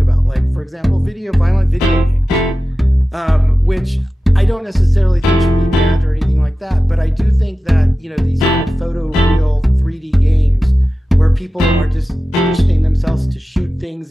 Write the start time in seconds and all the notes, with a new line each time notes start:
Already playing: F1
0.36 C2
0.84 F1
1.33 F1
1.81 F1 F3 E4 G4 C5
2.30 F1 F3 E4 G4 A4
2.79 C2
3.28 F1
3.77 C2
4.26 F1
4.75 F1
5.24 F1 F3 E4 G4 A4
5.73 F1 F3 E4 G4 A4
6.21 C2
6.71 F1
7.19 C2
7.69 F1
8.18 F1
8.41 F3 E4 G4 A4
8.67 F1
9.14 F1 F3 E4 G4 A4
9.64 C2
10.13 F1
10.62 C2
11.11 F1
11.60 F1 F3 E4 G4 C5
12.10 F1
12.34 F3 E4 G4 A4
12.59 F1
13.07 C2
13.56 F1